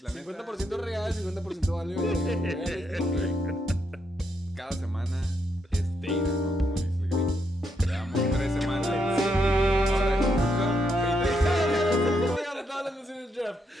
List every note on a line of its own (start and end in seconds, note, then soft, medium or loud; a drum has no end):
0.08 kick soft
0.08 open hi-hat soft
0.59 1.45 F2 medium
0.59 closed hi-hat soft
1.11 kick soft
1.11 open hi-hat soft
1.62 2.48 F2 medium
1.62 closed hi-hat soft
1.95 2.61 C4 soft
1.95 2.61 D4 soft
1.95 2.61 F4 soft
1.95 2.62 A4 medium
1.95 open hi-hat soft
2.14 kick soft
2.14 open hi-hat soft
2.66 3.51 F2 medium
2.66 closed hi-hat soft
2.98 3.64 C4 medium
2.98 3.64 D4 soft
2.98 3.64 F4 soft
2.98 3.64 A4 medium
2.98 open hi-hat soft
3.17 kick soft
3.17 open hi-hat soft
3.68 4.54 F2 medium
3.68 closed hi-hat soft
4.19 kick soft
4.19 open hi-hat soft
4.70 5.56 F2 medium
4.70 closed hi-hat soft
5.06 open hi-hat soft
5.22 kick soft
5.22 open hi-hat soft
5.73 6.59 F2 medium
5.73 closed hi-hat soft
6.07 6.73 D4 medium
6.07 6.73 D#4 medium
6.07 6.73 G4 medium
6.07 6.74 A#4 medium
6.07 open hi-hat soft
6.25 kick soft
6.25 open hi-hat soft
6.60 kick soft
6.76 7.62 F2 medium
6.76 closed hi-hat soft
7.11 7.26 C4 medium
7.11 7.27 D#4 medium
7.11 7.27 G4 soft
7.11 7.27 A4 medium
7.11 open hi-hat soft
7.28 kick soft
7.28 open hi-hat soft
7.63 snare soft
7.79 8.27 F2 medium
7.79 closed hi-hat soft
8.14 8.29 A#2 medium
8.14 8.30 C4 soft
8.14 8.35 C4 medium
8.14 8.30 D4 soft
8.14 8.30 F4 soft
8.14 8.30 G4 medium
8.14 snare soft
8.14 open hi-hat soft
8.31 9.30 A#1 medium
8.31 10.39 G3 loud
8.31 8.85 D4 medium
8.31 kick soft
8.31 open hi-hat soft
8.83 9.20 F4 medium
8.83 closed hi-hat soft
9.18 10.21 G4 medium
9.18 snare medium
9.18 ride medium
9.34 10.33 F1 medium
9.86 closed hi-hat soft
10.19 10.85 G#3 medium
10.19 10.85 B3 medium
10.19 10.39 C4 medium
10.19 10.85 D4 medium
10.19 10.85 F4 medium
10.19 snare soft
10.37 11.20 A#1 medium
10.37 12.38 F3 loud
10.37 10.92 D4 medium
10.37 kick soft
10.37 open hi-hat soft
10.89 11.26 F4 medium
10.89 closed hi-hat soft
11.24 11.39 F2 medium
11.24 12.31 G#4 loud
11.24 open hi-hat soft
11.40 12.38 F2 medium
11.40 kick soft
11.40 open hi-hat soft
11.90 12.22 G#3 soft
11.90 12.23 B3 soft
11.90 12.23 D4 soft
11.90 12.23 F4 medium
11.90 closed hi-hat soft
12.27 12.38 B3 medium
12.27 open hi-hat soft